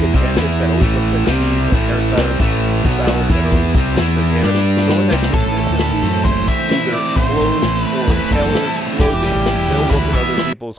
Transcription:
0.00 0.12 E2 loud
0.00 0.14 E3 medium
0.00 0.14 B3 loud
0.00 0.15 E4 medium
0.14 0.36 C2 medium
0.14 0.36 C3 medium
0.14 0.36 G3 medium
0.14 0.37 C4 medium
0.14 kick loud
0.14 open hi-hat medium
0.36 0.80 E2 medium
0.36 0.80 E3 loud
0.36 0.81 B3 medium
0.36 0.82 E4 loud
0.36 snare loud
0.36 open hi-hat medium
0.59 open hi-hat medium
0.81 1.24 A1 medium
0.81 1.26 A2 medium
0.81 1.26 E3 medium
0.81 1.27 A3 loud
0.81 kick loud
0.81 open hi-hat medium
1.04 open hi-hat medium
1.26 1.70 C2 medium
1.26 1.72 C3 medium
1.26 1.72 G3 medium
1.26 1.72 C4 medium
1.26 snare loud
1.26 open hi-hat medium
1.49 open hi-hat medium
1.72 2.14 A1 medium
1.72 2.17 A2 loud
1.72 2.17 E3 loud
1.72 2.18 A3 loud
1.72 kick loud
1.72 open hi-hat medium
1.95 open hi-hat medium
2.17 2.39 C2 medium
2.17 2.40 C3 medium
2.17 2.40 G3 loud
2.17 2.41 C4 loud
2.17 snare loud
2.17 open hi-hat medium
2.40 2.82 A1 loud
2.40 2.85 A2 medium
2.40 2.85 E3 loud
2.40 2.85 A3 loud
2.40 kick loud
2.40 open hi-hat medium
2.62 open hi-hat medium
2.85 3.27 B1 loud
2.85 3.31 B2 medium
2.85 3.31 F#3 medium
2.85 3.31 B3 medium
2.85 kick loud
2.85 open hi-hat medium
3.07 snare loud
3.07 open hi-hat medium
3.19 snare soft
3.29 3.72 E2 loud
3.29 3.76 E3 medium
3.29 3.76 B3 medium
3.29 kick loud
3.29 open hi-hat medium
3.34 3.76 E4 loud
3.51 kick loud
3.51 open hi-hat medium
3.74 3.96 C2 medium
3.74 3.98 C3 medium
3.74 3.98 G3 medium
3.74 kick loud
3.74 open hi-hat medium
3.78 3.99 C4 medium
3.97 4.40 E2 medium
3.97 4.43 E3 medium
3.97 4.43 B3 medium
3.97 4.43 E4 loud
3.97 snare loud
3.97 open hi-hat medium
4.19 open hi-hat medium
4.43 5.08 G2 medium
4.43 5.10 G3 medium
4.43 5.11 D4 medium
4.43 5.12 G4 loud
4.43 snare medium
4.54 snare medium
4.77 snare medium
4.89 snare medium
5.11 5.33 C2 medium
5.11 5.33 C3 medium
5.11 5.33 G3 medium
5.11 5.34 C4 medium
5.11 snare medium
5.22 snare medium
5.33 5.44 A1 medium
5.33 6.48 A2 medium
5.33 6.24 A4 medium
5.33 kick loud
5.33 closed hi-hat medium
5.46 5.67 A1 medium
5.56 5.79 E3 medium
5.56 6.02 A3 medium
5.56 closed hi-hat soft
5.70 5.92 D2 medium
5.79 7.39 E3 medium
5.79 6.70 E4 medium
5.79 snare loud
5.79 closed hi-hat medium
5.92 6.02 A1 medium
6.02 6.23 F#2 medium
6.02 7.17 A3 medium
6.02 6.47 C4 medium
6.02 closed hi-hat soft
6.25 6.46 F#1 medium
6.25 8.08 E3 medium
6.25 6.70 E4 medium
6.25 6.49 C5 medium
6.25 kick loud
6.25 closed hi-hat medium
6.48 7.62 C4 medium
6.48 6.93 E5 medium
6.48 kick medium
6.48 closed hi-hat medium
6.70 8.07 E4 medium
6.70 snare medium
6.70 closed hi-hat medium
6.93 8.08 A3 medium
6.93 8.08 C4 medium
6.93 7.15 D5 medium
6.93 closed hi-hat medium
7.16 7.38 A1 medium
7.16 8.31 A2 medium
7.16 7.80 C5 medium
7.16 kick loud
7.16 closed hi-hat medium
7.39 7.50 A1 medium
7.39 7.61 E3 medium
7.39 7.85 A3 medium
7.39 closed hi-hat medium
7.62 7.84 A1 medium
7.62 8.77 E3 medium
7.62 8.53 E4 medium
7.62 snare loud
7.62 closed hi-hat medium
7.80 8.11 B4 medium
7.85 9.00 A3 medium
7.85 8.30 C4 medium
7.85 closed hi-hat medium
8.08 8.18 E2 medium
8.08 8.99 E3 medium
8.08 8.53 E4 medium
8.08 8.33 B4 medium
8.08 kick medium
8.08 closed hi-hat medium
8.31 8.52 F#1 medium
8.31 9.00 C4 medium
8.31 8.75 A4 medium
8.31 kick medium
8.31 closed hi-hat medium
8.54 9.00 E4 medium
8.54 snare medium
8.54 closed hi-hat medium
8.76 8.99 A3 medium
8.76 9.00 C4 medium
8.76 closed hi-hat medium
8.99 9.10 E1 medium
8.99 9.44 E3 medium
8.99 9.95 G4 medium
8.99 kick loud
8.99 closed hi-hat medium
9.12 9.32 E1 medium
9.22 10.37 G3 medium
9.22 closed hi-hat medium
9.35 9.57 A1 medium
9.45 10.53 E3 medium
9.45 10.36 E4 medium
9.45 snare loud
9.45 closed hi-hat medium
9.57 9.68 E1 medium
9.68 9.89 D2 medium
9.68 10.53 G3 medium
9.68 10.14 B3 medium
9.68 closed hi-hat medium
9.90 10.12 D2 medium
9.90 10.53 E3 medium
9.90 10.37 E4 medium
9.90 10.14 B4 medium
9.90 kick medium
9.90 closed hi-hat medium
10.13 10.53 B3 medium
10.13 10.53 E5 medium
10.13 kick medium
10.13 closed hi-hat medium
10.37 10.53 E4 medium
10.37 snare loud
10.37 closed hi-hat medium

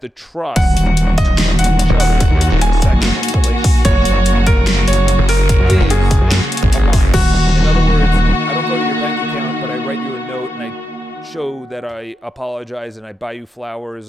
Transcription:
0.56 0.75 D#1 loud
0.56 3.82 D#3 medium
0.56 7.10 A#3 medium
0.56 7.10 F#4 medium
0.56 1.10 F#5 medium
0.56 kick loud
0.56 closed hi-hat medium
0.77 1.57 D#1 medium
0.77 closed hi-hat medium
0.97 closed hi-hat medium
1.18 1.50 D#5 medium
1.18 kick loud
1.18 closed hi-hat medium
1.38 snare loud
1.38 closed hi-hat medium
1.59 1.88 D#1 loud
1.59 1.91 F#5 medium
1.59 closed hi-hat medium
1.64 closed hi-hat medium
1.79 closed hi-hat medium
1.90 2.29 D#1 loud
2.00 2.54 F#5 medium
2.00 open hi-hat medium
2.20 kick loud
2.20 closed hi-hat medium
2.31 2.50 D#2 loud
2.41 closed hi-hat medium
2.52 2.91 D#1 medium
2.61 3.77 G#5 loud
2.61 closed hi-hat medium
2.82 kick loud
2.82 closed hi-hat medium
2.93 3.12 F#1 loud
3.03 snare loud
3.03 closed hi-hat medium
3.23 closed hi-hat medium
3.28 closed hi-hat medium
3.34 kick medium
3.44 closed hi-hat medium
3.64 kick loud
3.64 open hi-hat loud
3.85 4.04 F#1 loud
3.85 7.10 C#3 medium
3.85 4.39 C#5 loud
3.85 kick loud
3.85 closed hi-hat medium
4.05 4.86 F#1 loud
4.05 closed hi-hat medium
4.26 closed hi-hat medium
4.47 4.79 A#4 medium
4.47 kick loud
4.47 closed hi-hat soft
4.67 snare loud
4.67 closed hi-hat medium
4.88 5.17 F#1 loud
4.88 5.20 C#5 medium
4.88 closed hi-hat soft
4.93 closed hi-hat medium
5.08 closed hi-hat medium
5.19 5.58 F#1 loud
5.29 5.82 A#4 loud
5.29 open hi-hat medium
5.49 kick loud
5.49 closed hi-hat medium
5.60 5.79 F#2 loud
5.70 kick medium
5.70 closed hi-hat soft
5.80 6.20 F#1 loud
5.90 7.06 G#4 medium
5.90 closed hi-hat medium
6.11 kick loud
6.11 closed hi-hat soft
6.21 6.40 F#2 medium
6.31 snare loud
6.31 closed hi-hat medium
6.52 closed hi-hat soft
6.57 closed hi-hat medium
6.63 6.81 G#1 loud
6.63 kick medium
6.73 closed hi-hat medium
6.83 7.12 F#1 loud
6.93 kick loud
6.93 open hi-hat medium
7.14 8.33 D#1 loud
7.14 11.18 D#3 medium
7.14 11.19 A#3 medium
7.14 11.86 F#4 medium
7.14 11.18 F#4 medium
7.14 kick loud
7.14 crash medium

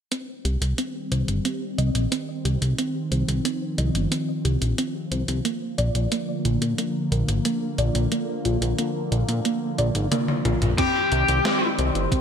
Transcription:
0.11 5.41 D#3 medium
0.11 2.76 G3 medium
0.11 5.41 C4 medium
0.11 0.39 C4 loud
0.11 closed hi-hat medium
0.45 0.57 C2 medium
0.45 0.72 G4 medium
0.45 closed hi-hat medium
0.61 0.74 C2 medium
0.61 closed hi-hat medium
0.78 1.06 C4 loud
0.78 closed hi-hat medium
1.11 1.24 C2 medium
1.11 1.39 C5 medium
1.11 closed hi-hat medium
1.28 1.40 G1 medium
1.28 closed hi-hat medium
1.45 1.72 C4 loud
1.45 closed hi-hat medium
1.78 1.90 C2 medium
1.78 2.06 D#5 loud
1.78 closed hi-hat medium
1.95 2.07 A#1 medium
1.95 closed hi-hat medium
2.12 2.39 C4 loud
2.12 closed hi-hat medium
2.45 2.57 C2 medium
2.45 2.72 G4 medium
2.45 closed hi-hat medium
2.62 2.74 C2 medium
2.62 closed hi-hat medium
2.78 10.74 F3 medium
2.78 3.06 C4 loud
2.78 closed hi-hat medium
3.11 3.24 C2 medium
3.11 3.39 C5 medium
3.11 closed hi-hat medium
3.28 3.40 C2 medium
3.28 closed hi-hat medium
3.45 3.72 C4 loud
3.45 closed hi-hat medium
3.78 3.90 C2 loud
3.78 4.06 D#5 loud
3.78 closed hi-hat medium
3.95 4.07 G1 medium
3.95 closed hi-hat medium
4.11 4.39 C4 loud
4.11 closed hi-hat medium
4.45 4.57 C2 medium
4.45 4.72 G4 medium
4.45 closed hi-hat medium
4.62 4.74 A#1 medium
4.62 closed hi-hat medium
4.78 5.06 C4 loud
4.78 closed hi-hat medium
5.11 5.24 C2 medium
5.11 5.39 C5 medium
5.11 closed hi-hat medium
5.28 5.40 C2 medium
5.28 closed hi-hat medium
5.45 10.74 D3 medium
5.45 5.72 A#3 loud
5.45 10.74 A#3 medium
5.45 closed hi-hat medium
5.78 5.91 A#1 medium
5.78 6.06 D5 loud
5.78 closed hi-hat medium
5.95 6.07 A#1 medium
5.95 closed hi-hat medium
6.11 6.39 A#3 loud
6.11 closed hi-hat medium
6.45 6.57 A#1 medium
6.45 6.72 F4 medium
6.45 closed hi-hat medium
6.62 6.74 A#2 medium
6.62 closed hi-hat medium
6.78 7.06 A#3 loud
6.78 closed hi-hat medium
7.12 7.24 A#1 medium
7.12 7.39 A#4 medium
7.12 closed hi-hat medium
7.28 7.40 G#1 medium
7.28 closed hi-hat medium
7.45 7.72 A#3 loud
7.45 closed hi-hat medium
7.78 7.90 A#1 medium
7.78 8.06 D5 loud
7.78 closed hi-hat medium
7.95 8.07 A#1 medium
7.95 closed hi-hat medium
8.12 8.39 A#3 loud
8.12 closed hi-hat medium
8.45 8.57 A#1 medium
8.45 8.72 F4 medium
8.45 closed hi-hat medium
8.61 8.74 A#1 medium
8.61 closed hi-hat medium
8.78 9.06 A#3 loud
8.78 closed hi-hat medium
9.12 9.24 A#1 loud
9.12 9.39 A#4 medium
9.12 closed hi-hat medium
9.28 9.41 A#2 medium
9.28 closed hi-hat medium
9.45 9.72 A#3 loud
9.45 closed hi-hat medium
9.78 9.91 A#1 medium
9.78 10.06 D5 loud
9.78 closed hi-hat medium
9.95 10.07 G#1 medium
9.95 closed hi-hat medium
10.12 10.39 A#3 loud
10.12 closed hi-hat medium
10.12 high tom medium
10.28 high tom medium
10.45 10.57 A#1 medium
10.45 10.72 F4 medium
10.45 closed hi-hat medium
10.45 mid tom medium
10.62 10.74 A#1 medium
10.62 closed hi-hat medium
10.62 mid tom medium
10.78 12.21 D#3 medium
10.78 12.21 G3 medium
10.78 11.06 C4 loud
10.78 12.21 C4 medium
10.78 11.65 G4 loud
10.78 kick loud
10.78 closed hi-hat loud
10.78 crash medium
11.12 11.24 C2 medium
11.12 11.39 G4 medium
11.12 closed hi-hat medium
11.28 11.41 C2 medium
11.28 closed hi-hat medium
11.45 11.72 C4 loud
11.45 snare loud
11.45 closed hi-hat medium
11.78 11.91 C2 loud
11.78 12.06 C5 medium
11.78 closed hi-hat medium
11.95 12.07 G1 medium
11.95 closed hi-hat medium
12.12 12.21 C4 loud
12.12 kick loud
12.12 closed hi-hat medium

